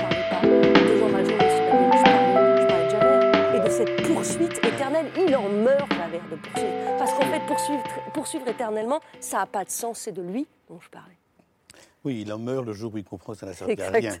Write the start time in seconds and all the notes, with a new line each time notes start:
Already playing: E5
0.00 ride
0.11 G1, kick, ride, shaker
0.31 snare, shaker
0.42 A3 C4 E4 G4 A4, kick, shaker
0.51 B4
0.63 muted upright bass stroke, kick, snare, ride, high conga, shaker
0.75 B1, snare, hi-hat pedal, ride, shaker
0.97 shaker
1.08 A#1, high conga, low conga, shaker
1.29 ride, shaker
1.39 A1 A4 F#5, kick, ride
1.71 G3 B3 C4 B4 G5
1.91 C5 A5, muted upright bass stroke, ride
2.04 B1 B4 G5, snare, hi-hat pedal, ride
2.36 G4 E5
2.57 ride
2.69 C2, kick, ride
3.01 C3 G3 B3 G4 E5, kick
3.21 muted upright bass stroke, ride
3.34 G2, snare, hi-hat pedal, ride
3.59 C#5
3.65 C2 F4 D5, kick
3.87 ride
3.98 B1 D3 F3 A3, kick, ride
4.30 kick
4.51 muted upright bass stroke, ride
4.63 F1, snare, hi-hat pedal, ride
5.15 ride
5.27 E2 D3 F#3 G#3, kick, ride
5.79 muted upright bass stroke, kick, ride
5.91 D2, snare, hi-hat pedal, ride
6.25 A#1
6.44 ride
6.55 A1 G3 C4 A4 B4 F#5, kick, ride
6.87 B4 G5
7.06 C5 A5, muted upright bass stroke, ride
7.21 B1, snare, hi-hat pedal, ride
7.51 C5 A5
7.73 ride
7.85 C2, kick, ride
8.17 kick
8.37 muted upright bass stroke, ride
8.49 B1, snare, hi-hat pedal, ride
8.82 A#1, kick
9.02 ride
9.13 A1 G3 C4 B4, kick, ride
9.46 kick
9.66 muted upright bass stroke, ride
9.79 D2, snare, hi-hat pedal, ride
10.12 C2
10.31 ride
10.43 B1, kick, ride
10.63 snare
10.75 C3 G3 A3, kick
10.94 muted upright bass stroke, kick, snare, ride
11.07 A1, snare, hi-hat pedal, ride
11.41 A#1
11.60 ride